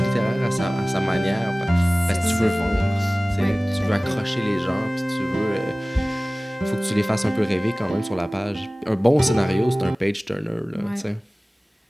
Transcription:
Already playing: C3 C5
0.00 G3
0.58 G3 E4 G5
1.14 G3
1.67 F2 F5
2.23 A3
2.80 G2
3.40 B3 D5
4.03 C3 C5
4.69 C4
5.34 C4 E4
5.97 C4
6.60 G3
7.24 C4
7.89 C4 E4
8.55 C4
9.19 C3 G4
9.27 A4
9.34 E4 G4
9.85 C4

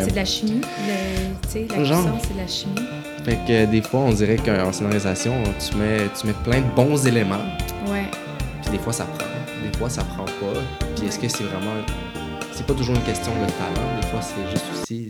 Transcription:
Already playing: D3 A#3 D4 F4 A4
0.09 D2, kick, closed hi-hat
0.36 closed hi-hat
0.49 D3
0.63 D3 F4, cross-stick, closed hi-hat
0.76 D3
0.90 F4, closed hi-hat
1.03 D2
1.17 D2, kick, closed hi-hat
1.43 F2, kick, closed hi-hat
1.70 F4, cross-stick, closed hi-hat
1.96 C2 D3 A#3 D4 F4 A4, closed hi-hat
2.24 D2, kick, closed hi-hat
2.50 closed hi-hat
2.64 D3
2.77 D3 D4, cross-stick, closed hi-hat
2.90 D3
3.04 D4, closed hi-hat
3.17 D2
3.31 F2 F4, kick, closed hi-hat
3.58 D2, closed hi-hat
3.85 cross-stick, closed hi-hat
3.98 D2
4.11 A#1, kick, closed hi-hat
4.24 C2
4.37 D2 D3 F3 C4 D4 F4 A4, kick, closed hi-hat
4.65 C4, closed hi-hat
4.78 D3
4.91 D3 A3 D4, cross-stick, closed hi-hat
5.05 D3
5.18 C4 D4, closed hi-hat
5.32 D2
5.45 D2 A3, kick, closed hi-hat
5.72 F2 C4 F4, kick, closed hi-hat
5.86 C4
5.99 A3 C4, cross-stick, closed hi-hat
6.26 C2 C4, closed hi-hat
6.51 D2 D3 F3 C4 D4 F4 A4, kick, closed hi-hat
6.79 C4, closed hi-hat
6.92 D3
7.06 D3 A3 F4, cross-stick, closed hi-hat
7.19 D3
7.33 C4 F4, closed hi-hat
7.46 D2
7.59 F2 A3, kick, closed hi-hat
7.86 D2 D4 F4, closed hi-hat
8.01 D4
8.13 A3 D4, cross-stick, closed hi-hat
8.26 D2
8.40 C2 C4, kick, closed hi-hat
8.53 D2
8.65 D#2 D#3 A#3 D4 G4 A4, kick, closed hi-hat
8.74 A#4
8.93 D4, closed hi-hat
9.07 D#3
9.20 D#3 A#3 D4, cross-stick, closed hi-hat
9.33 D#3
9.47 D4, closed hi-hat
9.60 D#2
9.74 D#2 A#3, kick, closed hi-hat
10.00 F2 G4, kick, closed hi-hat
10.27 A#3 G4, cross-stick, closed hi-hat
10.54 D2 D4 G4, closed hi-hat
10.80 D#2 D#3 A#3 D4 G4 A#4, kick, closed hi-hat
11.07 D4, closed hi-hat
11.21 D#3
11.34 D#3 A#3 D#4, cross-stick, closed hi-hat
11.48 D#3
11.61 D4 D#4, closed hi-hat
11.74 D#2
11.88 F2 A#3, kick, closed hi-hat
12.14 D#2 D#3 D4 G4 A#4, closed hi-hat
12.41 A#3, cross-stick, closed hi-hat
12.55 D#2
12.68 D2 D4, kick, closed hi-hat
12.82 D#2
12.95 F2 F3 C4 D4 F4 A4 D5 F5 C6, kick, crash
13.22 F2 C4, closed hi-hat
13.35 C4 D4 F4 A4
13.48 D4 G4, snare, closed hi-hat, tambourine
13.75 A2 C4 D4 F4 A4, kick, closed hi-hat
14.02 F3 C4, kick, closed hi-hat
14.29 D4, closed hi-hat
14.43 F2
14.56 C4, snare, closed hi-hat, tambourine
14.69 C4 D4 F4 A4

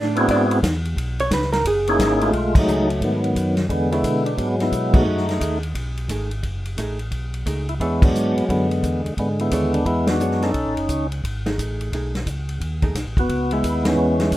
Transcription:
Already playing: A2 D4 D5
0.16 B3 C4 E4 F#4 G#4, ride
0.28 G#2 D4 D5, kick, ride
0.51 ride
0.63 E2, kick, snare, hi-hat pedal, ride
0.85 ride
0.96 B1, kick, ride
1.19 C#5, ride
1.31 C#2 B4, kick, snare, hi-hat pedal, ride
1.42 snare
1.53 A#4, snare, ride
1.65 F#1 G#4, kick, ride
1.87 A#3 C#4 D#4 E4 G#4, ride
1.99 G#1, kick, snare, hi-hat pedal, ride
2.21 G#3 A3 F4, ride
2.33 B1, kick, ride
2.55 F#3 A3 D#4, kick, crash
2.67 C#2 A3 D#4 G#4, hi-hat pedal
2.90 ride
3.01 G#2 D#3 F#3 B3, kick, ride
3.24 ride
3.35 F#2, kick, hi-hat pedal, ride
3.57 snare, ride
3.69 E2 D3 G#3 B3, kick, ride
3.91 E3 G#3 B3 D4 E4 G#4 C#5, ride
4.04 B2, kick, hi-hat pedal, ride
4.26 D4, ride
4.37 G#2 F#3 G#3 D4, kick, ride
4.60 G#3 B3 E4, snare, ride
4.72 B2, kick, hi-hat pedal, ride
4.94 A3 D#4 F#4 G#4, kick, crash
5.06 F#2
5.17 snare
5.29 snare, ride
5.40 D#2 A3 D#4 G#4, kick, hi-hat pedal, ride
5.63 ride
5.75 B1, kick, ride
5.97 ride
6.09 G#1 A3 D#4 G#4, kick, hi-hat pedal, ride
6.31 ride
6.43 F#1, kick, ride
6.65 ride
6.77 A1 A3 D#4 G#4, kick, hi-hat pedal, ride
6.99 ride
7.11 B1, kick, ride
7.34 ride
7.46 C#2 A3 D#4 G#4, kick, hi-hat pedal, ride
7.69 E4, ride
7.80 E2 E3 G#3 B3 D4 E4 G#4 C#5, kick, ride
8.02 F#3 G#3 D4, kick, crash
8.14 G#2, hi-hat pedal
8.36 G#2, ride
8.49 F#2 D3 G#3 B3, kick, ride
8.71 ride
8.83 E2, kick, hi-hat pedal, ride
9.05 E2, ride
9.17 G#2 D3 G#3 B3, kick, ride
9.39 G#3 B3 E4, ride
9.51 D#2 E3 D4 G#4 C#5, kick, hi-hat pedal, ride
9.74 D4, ride
9.86 E2 G#3 B3 E4, kick, ride
10.07 B3 D4 F#4, snare, ride
10.19 F#2 E3 D4 G#4 C#5, hi-hat pedal
10.31 snare
10.42 C#4 D#4 A4, snare, ride
10.54 B1, kick, ride
10.66 A1
10.77 F#1, ride
10.89 C#2, kick, hi-hat pedal, ride
11.12 ride
11.24 G#1, kick, ride
11.46 A3 D#4 G#4, snare, ride
11.58 A1, kick, hi-hat pedal, ride
11.81 ride
11.92 B1 A3 D#4 G#4, kick, ride
12.15 snare, ride
12.26 C#2, kick, hi-hat pedal, ride
12.49 ride
12.60 D#2, kick, ride
12.82 A3 D#4 G#4, kick, ride
12.95 B1, kick, snare, hi-hat pedal, ride
13.06 A1
13.17 F#1 B3 F#4, kick, ride
13.29 C#2, kick, ride
13.51 G#3 B3 E4, ride
13.63 D#2, kick, hi-hat pedal, ride
13.85 E3 G#3 C#4, snare, ride
13.97 E2
14.19 G#3 B3 E4, snare, ride
14.31 F2, kick, hi-hat pedal, ride

